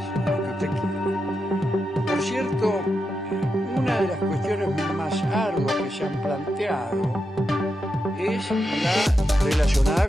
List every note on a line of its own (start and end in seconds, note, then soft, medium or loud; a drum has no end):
0.00 9.11 G2 medium
0.00 9.11 G3 medium
0.00 9.07 D4 medium
0.00 9.07 G4 medium
0.00 2.42 A#5 medium
0.16 0.20 G3 loud
0.16 mid tom medium
0.27 0.47 D4 medium
0.27 0.47 G4 medium
0.27 0.47 D5 medium
0.27 mid tom medium
0.38 0.48 G3 loud
0.61 0.65 G3 loud
0.72 mid tom medium
0.83 0.87 G3 loud
1.06 1.16 G3 loud
1.28 1.32 G3 loud
1.51 1.55 G3 loud
1.62 mid tom loud
1.74 1.84 G3 medium
1.96 2.00 G3 loud
1.96 mid tom medium
2.07 2.20 D4 medium
2.07 2.20 G4 medium
2.07 2.20 D5 loud
2.19 2.29 G3 loud
2.39 2.45 G3 medium
2.39 6.03 G5 medium
2.52 mid tom medium
2.64 2.68 G3 loud
2.86 2.96 G3 loud
3.09 3.13 G3 medium
3.31 3.35 G3 loud
3.43 mid tom loud
3.54 3.64 G3 medium
3.77 3.81 G3 loud
3.77 mid tom medium
3.88 4.08 D4 medium
3.88 4.08 G4 medium
3.88 4.08 D5 medium
3.88 mid tom medium
3.99 4.03 G3 loud
4.22 4.32 G3 loud
4.33 mid tom medium
4.44 4.48 G3 loud
4.67 4.71 G3 loud
4.78 4.91 D4 medium
4.78 4.91 G4 medium
4.78 4.91 D5 medium
4.89 4.99 G3 medium
5.12 5.16 G3 loud
5.23 mid tom loud
5.34 5.38 G3 loud
5.57 5.67 G3 loud
5.57 mid tom medium
5.68 5.81 D4 medium
5.68 5.81 G4 medium
5.68 5.81 D5 loud
5.79 5.84 G3 loud
6.00 6.06 G3 loud
6.00 9.09 A5 medium
6.13 mid tom medium
6.25 6.35 G3 loud
6.47 6.51 G3 loud
6.70 6.74 G3 loud
6.92 7.02 G3 loud
7.04 mid tom medium
7.15 7.19 G3 loud
7.37 7.41 G3 loud
7.37 mid tom medium
7.49 7.69 D4 medium
7.49 7.69 G4 medium
7.49 7.69 D5 medium
7.49 mid tom medium
7.60 7.70 G3 loud
7.83 7.87 G3 loud
7.94 mid tom medium
8.05 8.09 G3 loud
8.16 reverse cymbal medium
8.28 8.38 G3 loud
8.50 8.60 A3 medium
8.73 8.83 D4 medium
8.84 mid tom medium
8.95 9.02 A3 medium
9.07 kick loud
9.07 closed hi-hat loud
9.07 ride medium
9.07 tambourine medium
9.07 shaker soft
9.18 9.29 G1 medium
9.18 9.22 G3 loud
9.18 closed hi-hat medium
9.18 mid tom medium
9.18 ride medium
9.18 shaker soft
9.29 9.40 G1 loud
9.29 9.42 D4 medium
9.29 9.42 G4 medium
9.29 9.42 D5 loud
9.29 open hi-hat loud
9.29 ride medium
9.29 tambourine medium
9.29 shaker medium
9.40 9.51 G3 loud
9.40 closed hi-hat medium
9.40 mid tom medium
9.40 ride medium
9.40 shaker soft
9.52 kick loud
9.52 snare loud
9.52 clap loud
9.52 closed hi-hat loud
9.52 ride medium
9.52 tambourine medium
9.52 shaker soft
9.63 9.74 G1 medium
9.63 9.67 G3 loud
9.63 closed hi-hat medium
9.63 closed hi-hat soft
9.63 ride medium
9.74 9.85 G1 loud
9.74 mid tom medium
9.74 open hi-hat loud
9.74 ride medium
9.74 tambourine medium
9.74 shaker medium
9.86 9.90 G3 loud
9.86 closed hi-hat medium
9.86 ride medium
9.86 shaker soft
9.97 kick loud
9.97 closed hi-hat loud
9.97 ride medium
9.97 tambourine medium
9.97 shaker soft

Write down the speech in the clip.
sé yo, la que usted quiera. Por cierto, eh, una de las cuestiones más arduas que se han planteado es la relacionada